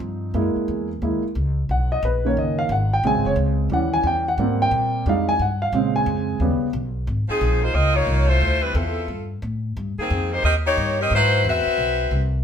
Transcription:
0.00 0.33 G2 medium
0.00 0.30 F3 medium
0.00 0.30 C4 soft
0.00 0.30 D#4 medium
0.34 0.54 F#2 medium
0.34 0.87 G#3 medium
0.34 0.87 A#3 medium
0.34 0.87 E4 medium
0.56 muted upright bass stroke soft
0.68 1.01 E2 loud
1.02 1.22 D#2 medium
1.02 1.21 G#3 soft
1.02 1.21 A#3 soft
1.02 1.22 E4 medium
1.23 muted upright bass stroke soft
1.35 1.68 C#2 medium
1.69 2.02 B1 medium
1.69 1.91 F#5 medium
1.92 2.03 D#5 medium
2.03 2.35 A#1 loud
2.03 2.25 B4 medium
2.25 2.68 D#3 medium
2.25 2.69 A#3 soft
2.25 2.69 C#4 medium
2.25 2.37 C#5 medium
2.37 2.68 F#1 medium
2.37 2.58 D#5 medium
2.59 2.70 F5 medium
2.69 3.02 G#1 loud
2.69 2.92 F#5 medium
2.93 3.04 G5 medium
3.03 3.15 A#1 loud
3.03 3.68 C#3 medium
3.03 3.68 G#3 soft
3.03 3.68 C4 medium
3.03 3.26 G#5 medium
3.15 3.24 G#1 medium
3.25 3.35 F1 medium
3.25 3.33 C#5 medium
3.36 3.69 C#2 loud
3.70 4.03 D#2 medium
3.70 4.24 E3 medium
3.70 4.24 G3 soft
3.70 4.24 C#4 medium
3.70 3.93 F#5 medium
3.93 4.05 G#5 medium
4.03 4.37 E2 loud
4.03 4.27 G5 medium
4.28 4.59 F#5 medium
4.38 4.71 G#2 medium
4.38 5.03 G3 medium
4.38 5.03 A#3 soft
4.38 5.03 C4 medium
4.62 5.04 G5 loud
4.71 5.04 A#2 loud
5.06 5.38 F2 medium
5.06 5.31 G3 medium
5.06 5.31 G#3 soft
5.06 5.32 D#4 medium
5.06 5.28 F5 medium
5.29 5.40 G#5 loud
5.39 5.72 G2 medium
5.39 5.61 F#5 medium
5.62 5.93 F5 medium
5.73 6.05 A#2 loud
5.73 6.37 C#3 medium
5.73 6.38 G#3 medium
5.73 6.38 C4 medium
5.96 6.38 G#5 medium
6.06 6.39 F2 loud
6.40 6.60 D#2 medium
6.40 6.65 C#3 medium
6.40 6.66 G3 soft
6.40 6.66 B3 medium
6.61 muted upright bass stroke soft
6.73 7.06 B1 loud
7.07 7.27 G#1 medium
7.29 7.60 F3 medium
7.29 7.60 C4 medium
7.29 7.60 D#4 medium
7.29 7.60 G#4 loud
7.29 muted upright bass stroke soft
7.41 7.73 A#1 loud
7.62 7.75 A#3 medium
7.62 7.74 D#4 medium
7.62 7.73 F4 medium
7.62 7.74 C5 loud
7.74 8.06 C#2 medium
7.74 7.96 C4 medium
7.74 7.94 F4 loud
7.74 7.96 A#4 loud
7.74 7.96 D#5 loud
7.95 8.29 A#3 loud
7.95 8.30 D#4 medium
7.95 8.27 F4 loud
7.95 8.29 C#5 loud
8.07 8.40 C2 medium
8.27 8.62 A3 medium
8.27 8.61 E4 medium
8.27 8.62 F4 medium
8.27 8.62 C5 loud
8.41 8.74 D2 loud
8.62 8.75 G3 medium
8.62 8.73 C4 medium
8.62 8.73 E4 medium
8.62 8.75 B4 loud
8.74 9.08 E2 loud
8.74 9.09 C4 medium
8.74 9.09 E4 medium
8.74 9.30 F4 medium
8.74 9.30 A4 medium
9.08 9.41 G2 medium
9.42 9.75 A2 medium
9.77 9.97 G2 medium
9.98 10.30 D#3 medium
9.98 10.30 A#3 medium
9.98 10.30 C4 medium
9.98 10.30 G#4 medium
9.98 muted upright bass stroke soft
10.10 10.43 F2 loud
10.32 10.44 A#3 medium
10.32 10.45 D#4 medium
10.32 10.43 G4 medium
10.32 10.45 C5 loud
10.44 10.77 D#2 medium
10.44 10.55 C4 medium
10.44 10.54 G4 medium
10.44 10.54 A#4 medium
10.44 10.54 D#5 loud
10.66 10.97 A#3 medium
10.66 10.97 D#4 medium
10.66 10.97 G4 medium
10.66 10.97 C#5 loud
10.77 11.10 G2 loud
11.01 11.12 C4 medium
11.01 11.12 G4 medium
11.01 11.12 A#4 medium
11.01 11.12 D#5 loud
11.11 11.44 G#2 loud
11.11 11.44 F#3 loud
11.11 11.44 E4 loud
11.11 11.44 B4 loud
11.11 11.44 C5 loud
11.44 11.65 E2 loud
11.44 12.31 F#4 loud
11.44 12.31 E5 loud
11.49 12.32 C4 medium
11.49 12.32 B4 medium
11.66 muted upright bass stroke soft
11.78 12.10 B1 medium
12.11 12.43 C2 loud

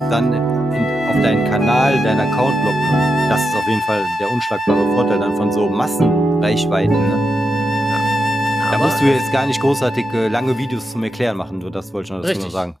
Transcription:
0.00 0.87 D3 medium
0.00 3.31 D3 medium
0.00 0.87 B3 medium
0.00 3.31 B3 medium
0.00 1.13 E4 medium
0.00 0.91 F#4 medium
0.00 3.31 F#4 medium
0.00 0.88 E5 loud
0.00 3.37 A5 medium
0.72 1.55 E5 medium
1.14 2.63 D3 medium
1.14 2.65 G#3 medium
1.14 2.64 B3 medium
1.14 3.33 D4 medium
1.14 2.64 F#4 medium
1.60 2.05 G#5 loud
2.04 6.00 A5 loud
2.91 3.35 D3 medium
2.91 3.35 B3 medium
2.91 3.36 F#4 medium
2.91 3.36 E5 medium
4.67 6.00 G#3 medium
4.67 5.99 D4 medium
4.67 6.00 F#4 medium
4.67 6.01 B4 loud
5.99 6.74 E3 medium
5.99 6.75 D4 medium
5.99 6.75 F#4 medium
5.99 6.75 G#4 loud
6.84 10.74 A2 medium
6.84 10.77 G#3 medium
6.89 10.81 C#4 medium
6.89 10.79 A5 loud
6.94 10.84 B4 medium

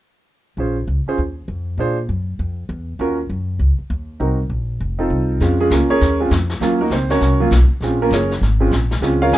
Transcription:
0.57 0.87 A#1 medium
0.57 0.75 C#4 soft
0.57 0.75 F4 soft
0.57 0.76 G#4 soft
0.57 0.76 C5 soft
0.88 1.05 C#2 medium
1.06 1.18 C#4 soft
1.06 1.18 F4 soft
1.06 1.18 G#4 soft
1.06 1.19 C5 medium
1.06 muted upright bass stroke soft
1.18 1.47 D#2 medium
1.48 1.77 F2 medium
1.78 2.08 A#2 medium
1.78 1.96 D4 medium
1.78 1.96 F4 medium
1.78 1.96 G#4 soft
1.78 1.96 C5 medium
2.09 2.38 F#2 medium
2.39 2.68 F2 medium
2.69 2.99 E2 medium
2.99 3.29 D#2 medium
2.99 3.16 C#4 medium
2.99 3.17 F4 soft
2.99 3.17 F#4 soft
2.99 3.17 A#4 medium
3.29 3.59 F#2 medium
3.59 3.77 C#2 medium
3.79 muted upright bass stroke soft
3.90 4.19 D#2 medium
4.20 4.49 C2 medium
4.20 4.37 C4 soft
4.20 4.37 D#4 soft
4.20 4.37 F#4 soft
4.20 4.38 A#4 medium
4.50 4.79 A#1 medium
4.80 5.10 F1 medium
4.99 5.38 C4 medium
4.99 5.38 D#4 soft
4.99 5.39 F4 soft
4.99 5.39 A4 medium
5.10 5.40 C2 medium
5.40 5.70 F2 medium
5.40 5.58 G#3 soft
5.40 5.58 C4 soft
5.40 5.58 C#4 soft
5.40 5.58 F4 medium
5.40 brush sweep soft
5.40 snare soft
5.60 5.72 G#3 medium
5.60 5.71 C#4 medium
5.60 5.71 F4 medium
5.60 5.71 G#4 medium
5.70 5.88 C#2 medium
5.70 5.90 A#3 soft
5.70 5.89 C#4 medium
5.70 5.90 F4 soft
5.70 5.89 A#4 medium
5.70 snare medium
5.70 hi-hat pedal soft
5.89 6.18 C#4 medium
5.89 6.18 G#4 medium
5.89 6.18 A#4 medium
5.89 6.18 C#5 medium
5.89 muted upright bass stroke soft
6.01 6.30 D#2 medium
6.01 brush sweep soft
6.01 snare soft
6.20 6.31 G#3 medium
6.20 6.31 C4 soft
6.20 6.31 C#4 soft
6.20 6.31 F4 medium
6.31 6.60 F2 medium
6.31 snare soft
6.31 hi-hat pedal medium
6.50 snare soft
6.60 6.90 D#2 medium
6.60 6.78 F#3 medium
6.60 6.78 A#3 medium
6.60 6.78 C#4 medium
6.60 6.79 F4 medium
6.60 brush sweep soft
6.60 snare soft
6.81 6.92 A#3 medium
6.81 6.92 D#4 medium
6.81 6.92 F#4 medium
6.81 6.92 A#4 medium
6.91 7.20 C#2 medium
6.91 7.10 C4 medium
6.91 7.10 C5 medium
6.91 snare soft
6.91 hi-hat pedal soft
7.10 7.39 C#4 medium
7.10 7.38 F#4 medium
7.10 7.38 A#4 medium
7.10 7.38 C#5 medium
7.10 snare soft
7.21 7.50 C2 medium
7.21 brush sweep soft
7.21 snare soft
7.40 7.51 F#3 medium
7.40 7.51 A#3 medium
7.40 7.51 C#4 medium
7.40 7.51 F4 medium
7.51 7.69 B1 medium
7.51 snare medium
7.51 hi-hat pedal soft
7.70 muted upright bass stroke soft
7.81 8.10 A#1 medium
7.81 7.99 G#3 soft
7.81 7.99 C4 soft
7.81 8.00 C#4 soft
7.81 brush sweep soft
7.81 snare soft
7.85 8.00 F4 medium
8.02 8.13 A#3 medium
8.02 8.12 C#4 medium
8.02 8.13 F4 medium
8.02 8.12 A#4 medium
8.11 8.40 F#1 medium
8.11 8.31 C#4 soft
8.11 8.31 G#4 medium
8.11 8.31 A#4 medium
8.11 8.31 C#5 medium
8.11 snare soft
8.11 hi-hat pedal soft
8.31 snare soft
8.41 8.71 G#1 medium
8.41 brush sweep soft
8.41 snare soft
8.60 8.71 G#3 medium
8.60 8.71 C4 medium
8.60 8.71 C#4 soft
8.60 8.71 F4 medium
8.71 9.01 A#1 medium
8.71 snare soft
8.71 hi-hat pedal medium
8.91 snare soft
9.01 9.31 C#2 medium
9.01 9.37 G#3 medium
9.01 9.37 C4 soft
9.01 9.37 C#4 medium
9.01 9.21 F4 medium
9.01 brush sweep soft
9.01 snare soft
9.22 9.33 F4 medium
9.22 9.33 A#4 medium
9.22 9.33 C#5 medium
9.22 9.33 F5 medium
9.32 9.37 D#2 medium
9.32 9.37 C#5 medium
9.32 9.37 F5 medium
9.32 9.37 G#5 medium
9.32 snare soft
9.32 hi-hat pedal soft

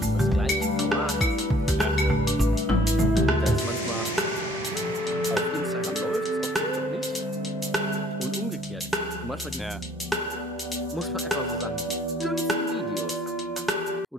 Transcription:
0.00 0.25 A1 medium
0.00 3.58 G3 medium
0.00 0.19 A3 medium
0.00 4.47 D4 medium
0.00 4.55 B4 medium
0.00 1.21 F5 medium
0.00 cabasa medium
0.19 0.31 G4 loud
0.19 darbuka ka medium
0.19 darbuka dum medium
0.19 cabasa soft
0.32 1.16 D2 medium
0.32 kick medium
0.49 0.61 G4 medium
0.49 open hi-hat medium
0.49 cabasa medium
0.49 claves medium
0.62 0.78 A3 medium
0.62 cabasa medium
0.79 0.90 D4 loud
0.79 open hi-hat soft
0.79 darbuka ka medium
0.79 cabasa soft
0.91 1.08 D4 medium
0.91 cross-stick medium
0.91 darbuka ka medium
1.09 open hi-hat medium
1.09 darbuka tek medium
1.09 cabasa medium
1.21 1.31 E4 loud
1.21 kick loud
1.21 cabasa medium
1.21 claves medium
1.38 open hi-hat soft
1.38 darbuka ka medium
1.38 cabasa soft
1.50 1.67 A3 medium
1.50 kick medium
1.50 darbuka dum medium
1.68 2.10 D2 loud
1.68 1.80 G4 loud
1.68 kick medium
1.68 open hi-hat medium
1.68 darbuka ka medium
1.68 darbuka tek medium
1.68 cabasa medium
1.79 4.41 E5 medium
1.79 cross-stick medium
1.79 cabasa medium
1.98 2.09 G4 medium
1.98 cabasa soft
1.98 claves medium
2.10 2.33 A1 medium
2.10 2.26 A3 loud
2.10 darbuka tek medium
2.10 darbuka dum loud
2.27 2.38 D4 loud
2.27 open hi-hat medium
2.27 cabasa medium
2.39 2.52 A1 medium
2.39 2.56 D4 loud
2.39 cabasa medium
2.57 open hi-hat soft
2.57 cabasa soft
2.69 3.29 A1 medium
2.69 3.30 E4 loud
2.69 2.79 E4 loud
2.69 high tom medium
2.69 darbuka tek medium
2.87 open hi-hat medium
2.87 cabasa medium
2.99 3.15 A3 medium
2.99 mid tom medium
2.99 cabasa medium
3.16 3.28 G4 loud
3.16 open hi-hat soft
3.16 mid tom medium
3.16 cabasa soft
3.28 3.52 D2 medium
3.28 3.86 F4 medium
3.28 cross-stick medium
3.46 3.57 G4 medium
3.46 mid tom medium
3.46 open hi-hat medium
3.46 cabasa medium
3.58 5.96 F3 medium
3.58 open hi-hat soft
3.58 downlifter medium
3.58 cabasa soft
3.76 8.33 C4 medium
3.76 9.30 A4 medium
3.76 cabasa soft
3.87 4.18 F4 medium
3.87 open hi-hat soft
4.05 open hi-hat soft
4.05 cabasa medium
4.16 4.76 G4 medium
4.16 cross-stick medium
4.16 open hi-hat soft
4.16 cabasa soft
4.30 6.92 D5 medium
4.36 cabasa soft
4.65 open hi-hat soft
4.65 cabasa medium
4.75 5.66 A4 medium
4.75 open hi-hat medium
4.75 cabasa medium
4.95 cabasa soft
5.07 open hi-hat soft
5.24 open hi-hat soft
5.24 cabasa medium
5.37 cross-stick medium
5.37 open hi-hat soft
5.37 cabasa soft
5.55 cabasa soft
5.64 5.95 G4 medium
5.84 open hi-hat soft
5.84 cabasa medium
5.95 8.34 D3 medium
5.95 6.56 A4 medium
5.95 open hi-hat soft
5.95 cabasa soft
6.14 cabasa soft
6.18 8.34 G3 medium
6.25 open hi-hat soft
6.43 open hi-hat soft
6.43 cabasa medium
6.55 7.44 C5 medium
6.55 cross-stick medium
6.55 open hi-hat soft
6.55 cabasa soft
6.62 9.20 E5 medium
6.74 cabasa soft
7.03 open hi-hat soft
7.03 cabasa medium
7.15 open hi-hat soft
7.15 cabasa soft
7.33 cabasa soft
7.45 open hi-hat soft
7.62 open hi-hat soft
7.62 cabasa medium
7.74 cross-stick medium
7.74 open hi-hat soft
7.74 cabasa medium
7.92 cabasa soft
8.21 open hi-hat soft
8.21 cabasa medium
8.34 13.09 D2 medium
8.34 open hi-hat soft
8.34 cabasa medium
8.40 10.71 F3 medium
8.51 cabasa soft
8.63 open hi-hat soft
8.79 14.05 G4 medium
8.79 open hi-hat soft
8.79 cabasa medium
8.89 13.09 B3 medium
8.93 14.05 D5 medium
8.93 cross-stick medium
8.93 open hi-hat soft
8.93 cabasa soft
9.11 cabasa soft
9.40 open hi-hat soft
9.40 cabasa medium
9.53 open hi-hat soft
9.53 cabasa medium
9.70 cabasa soft
9.82 open hi-hat soft
10.00 open hi-hat soft
10.00 cabasa medium
10.12 cross-stick medium
10.12 open hi-hat soft
10.12 cabasa soft
10.30 cabasa soft
10.59 open hi-hat soft
10.59 cabasa medium
10.72 open hi-hat soft
10.72 cabasa medium
10.88 13.09 E3 medium
10.88 cabasa soft
11.01 open hi-hat soft
11.19 open hi-hat soft
11.19 cabasa medium
11.31 cross-stick medium
11.31 open hi-hat soft
11.31 cabasa soft
11.49 cabasa soft
11.61 open hi-hat soft
11.78 open hi-hat soft
11.78 cabasa medium
11.90 open hi-hat soft
11.90 cabasa soft
12.08 cabasa soft
12.19 12.80 E4 medium
12.19 open hi-hat soft
12.38 open hi-hat soft
12.38 cabasa medium
12.50 cross-stick medium
12.50 open hi-hat soft
12.50 cabasa soft
12.68 cabasa soft
12.79 13.70 F4 medium
12.97 open hi-hat soft
12.97 cabasa medium
13.09 14.05 F3 medium
13.09 open hi-hat soft
13.09 cabasa medium
13.26 darbuka ka soft
13.26 cabasa soft
13.31 14.05 C4 medium
13.39 open hi-hat soft
13.56 open hi-hat soft
13.56 darbuka ka soft
13.56 darbuka tek medium
13.56 cabasa medium
13.61 14.05 A4 medium
13.68 14.05 G4 medium
13.68 cross-stick medium
13.68 open hi-hat soft
13.68 cabasa soft
13.86 cabasa soft

